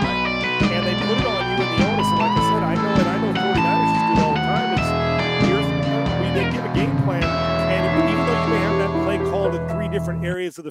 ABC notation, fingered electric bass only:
X:1
M:4/4
L:1/8
Q:"Swing" 1/4=96
K:Emix
V:1 name="Fingered electric bass" clef=bass
B,,,2 B,,,2 B,,,2 G,,,2 | A,,,2 A,,,2 A,,,2 ^D,,2 | E,,,2 E,,,2 E,,,2 G,,, E,,,- | E,,,8 |]